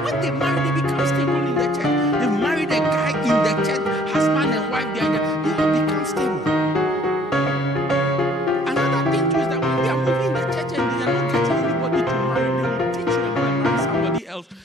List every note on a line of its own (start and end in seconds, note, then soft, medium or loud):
0.12 0.35 C#3 medium
0.12 0.35 C#4 medium
0.12 0.35 E4 medium
0.41 0.52 C#3 medium
0.41 0.52 C#4 medium
0.41 0.52 C#5 medium
0.56 0.79 C#3 medium
0.56 0.79 C#4 medium
0.56 0.79 C#5 medium
0.84 0.95 F3 medium
0.84 0.95 F4 medium
0.84 0.96 G#4 medium
0.98 1.21 C#3 medium
0.98 1.22 C#4 medium
0.98 1.22 C#5 medium
1.27 1.50 F3 medium
1.27 1.50 F4 medium
1.27 1.51 G#4 medium
1.56 1.79 F3 medium
1.56 1.79 F4 medium
1.56 1.79 G#4 medium
1.84 2.08 D3 medium
1.84 2.08 D4 medium
1.84 2.08 D5 medium
2.12 2.36 F3 medium
2.12 2.37 F4 medium
2.12 2.36 G4 medium
2.41 2.65 F3 medium
2.41 2.65 F4 medium
2.41 2.65 G4 medium
2.70 2.82 D#3 medium
2.70 2.82 D#4 medium
2.70 2.82 D#5 medium
2.84 3.08 D#3 medium
2.84 3.08 D#4 medium
2.84 3.09 D#5 medium
3.14 3.25 G3 medium
3.14 3.26 G4 medium
3.14 3.26 A#4 medium
3.29 3.52 D#3 medium
3.29 3.52 D#4 medium
3.29 3.52 D#5 medium
3.57 3.81 G3 medium
3.57 3.81 G4 medium
3.57 3.81 A#4 medium
3.85 4.09 G3 medium
3.85 4.10 G4 medium
3.85 4.09 A#4 medium
4.14 4.38 D#3 medium
4.14 4.38 D#4 medium
4.14 4.38 D#5 medium
4.43 4.67 G3 medium
4.43 4.67 G4 medium
4.43 4.67 A#4 medium
4.72 4.96 G3 medium
4.72 4.96 G4 medium
4.72 4.96 A#4 medium
5.01 5.13 D#3 medium
5.01 5.13 D#4 medium
5.01 5.13 D#5 medium
5.15 5.39 D#3 medium
5.15 5.39 D#4 medium
5.15 5.39 D#5 medium
5.44 5.56 G3 medium
5.44 5.56 G4 medium
5.44 5.56 G#4 medium
5.58 5.82 D#3 medium
5.58 5.82 D#4 medium
5.58 5.82 D#5 medium
5.87 6.11 G3 medium
5.87 6.11 G4 medium
5.87 6.11 G#4 medium
6.16 6.40 F#3 medium
6.16 6.40 F#4 medium
6.16 6.40 A#4 medium
6.46 6.69 D#3 medium
6.46 6.70 D#4 medium
6.46 6.70 D#5 medium
6.75 6.98 F#3 medium
6.75 6.98 F#4 medium
6.75 6.98 G#4 medium
7.04 7.27 F#3 medium
7.04 7.27 F#4 medium
7.04 7.27 G#4 medium
7.32 7.44 C#3 medium
7.32 7.44 C#4 medium
7.32 7.44 C#5 medium
7.46 7.70 C#3 medium
7.46 7.70 C#4 medium
7.46 7.70 C#5 medium
7.75 7.87 F3 medium
7.75 7.87 F4 medium
7.75 7.87 G#4 medium
7.89 8.13 C#3 medium
7.89 8.13 C#4 medium
7.89 8.13 C#5 medium
8.18 8.42 F3 medium
8.18 8.42 F4 medium
8.18 8.42 G#4 medium
8.47 8.70 F3 medium
8.47 8.71 F4 medium
8.47 8.71 G4 medium
8.76 8.99 C#3 loud
8.76 9.00 C#4 medium
8.76 9.00 C#5 medium
9.05 9.28 E3 medium
9.05 9.29 E4 medium
9.05 9.29 G4 medium
9.34 9.57 E3 medium
9.34 9.57 E4 medium
9.34 9.57 G4 medium
9.62 9.74 C3 medium
9.62 9.74 C4 medium
9.62 9.74 C5 medium
9.77 10.01 C3 medium
9.77 10.01 C4 medium
9.77 10.01 C5 medium
10.06 10.30 C3 medium
10.06 10.30 C4 medium
10.06 10.30 C5 medium
10.34 10.46 F3 medium
10.34 10.46 F4 medium
10.34 10.46 A#4 medium
10.48 10.72 F3 medium
10.48 10.72 F4 medium
10.48 10.73 A#4 medium
10.78 11.01 A#2 medium
10.78 11.01 A#3 medium
10.78 11.02 A#4 medium
11.06 11.30 C#3 medium
11.06 11.30 C#4 medium
11.06 11.30 F4 medium
11.34 11.46 A#2 medium
11.34 11.46 A#3 loud
11.34 11.46 A#4 medium
11.49 11.61 E3 medium
11.49 11.61 E4 medium
11.49 11.61 G4 medium
11.63 11.87 E3 medium
11.63 11.87 E4 medium
11.63 11.87 G4 medium
11.92 12.04 F3 medium
11.92 12.04 F4 medium
11.92 12.05 G#4 medium
12.07 12.30 C3 medium
12.07 12.30 C4 medium
12.07 12.30 C5 medium
12.35 12.59 C3 medium
12.35 12.59 C4 medium
12.35 12.59 C5 medium
12.63 12.75 F3 medium
12.63 12.75 F4 medium
12.63 12.76 A#4 medium
12.79 13.03 F3 medium
12.79 13.03 F4 medium
12.79 13.03 A#4 medium
13.07 13.31 A#2 medium
13.07 13.31 A#3 medium
13.07 13.31 A#4 medium
13.35 13.59 C#3 medium
13.35 13.60 C#4 medium
13.35 13.60 F4 medium
13.65 13.77 A#2 loud
13.65 13.77 A#3 medium
13.65 13.77 A#4 medium
13.78 13.90 E3 medium
13.78 13.91 E4 medium
13.78 13.91 G4 medium
13.94 14.17 E3 medium
13.94 14.17 E4 medium
13.94 14.18 G4 medium